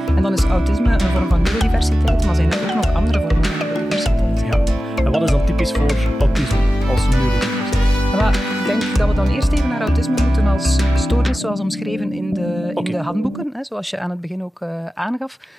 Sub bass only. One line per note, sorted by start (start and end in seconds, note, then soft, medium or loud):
0.08 0.20 D2 medium
0.38 0.75 C2 loud
0.86 1.20 C2 medium
1.30 1.54 C2 medium
1.61 2.49 D2 loud
2.83 3.20 D2 loud
3.30 3.42 B1 medium
4.06 4.42 A1 loud
4.53 4.76 A1 loud
4.98 5.10 B1 loud
5.28 5.65 A1 loud
5.75 6.10 A1 medium
6.20 6.44 A1 loud
6.51 7.39 G1 loud
7.73 8.09 G1 loud
8.20 8.31 G1 medium
8.96 9.32 C2 loud
9.42 9.66 C2 loud
9.87 10.00 D2 medium
10.18 10.54 C2 loud
10.65 11.00 C2 loud
11.10 11.34 C2 loud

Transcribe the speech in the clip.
En dan is autisme een vorm van neurodiversiteit, maar zijn er ook nog andere vormen van neurodiversiteit. Ja. En wat is dan typisch voor autisme als neurodiversiteit? Wel, ik denk dat we dan eerst even naar autisme moeten als stoornis, zoals omschreven in de, in de handboeken, hè, zoals je aan het begin ook eh, aangaf.